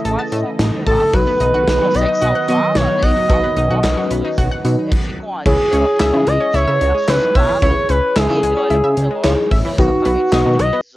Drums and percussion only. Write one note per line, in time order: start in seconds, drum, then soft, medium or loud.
0.05 closed hi-hat medium
0.32 closed hi-hat medium
0.59 snare loud
0.59 closed hi-hat medium
0.86 kick loud
0.86 open hi-hat medium
1.13 kick loud
1.13 closed hi-hat medium
1.40 closed hi-hat medium
1.67 snare loud
1.67 closed hi-hat medium
1.94 closed hi-hat medium
2.21 closed hi-hat medium
2.48 closed hi-hat medium
2.75 snare loud
2.75 closed hi-hat medium
3.03 kick loud
3.03 open hi-hat medium
3.30 kick loud
3.30 closed hi-hat medium
3.57 closed hi-hat medium
3.84 snare loud
3.84 clap loud
3.84 closed hi-hat medium
4.11 closed hi-hat medium
4.38 kick medium
4.38 closed hi-hat medium
4.65 closed hi-hat medium
4.92 kick loud
4.92 crash medium
5.46 kick loud
5.46 crash loud
5.73 closed hi-hat medium
6.00 snare loud
6.00 clap loud
6.00 closed hi-hat medium
6.27 closed hi-hat medium
6.54 closed hi-hat medium
6.81 closed hi-hat medium
7.08 snare loud
7.08 clap loud
7.08 closed hi-hat medium
7.35 kick loud
7.35 open hi-hat medium
7.62 kick loud
7.62 closed hi-hat medium
7.89 closed hi-hat medium
8.16 snare loud
8.16 clap loud
8.16 closed hi-hat medium
8.43 closed hi-hat medium
8.70 closed hi-hat medium
8.97 closed hi-hat medium
9.24 snare loud
9.24 clap loud
9.24 closed hi-hat medium
9.51 kick loud
9.51 open hi-hat medium
9.78 kick loud
9.78 closed hi-hat medium
10.05 closed hi-hat medium
10.32 snare loud
10.32 clap loud
10.32 closed hi-hat medium
10.59 closed hi-hat medium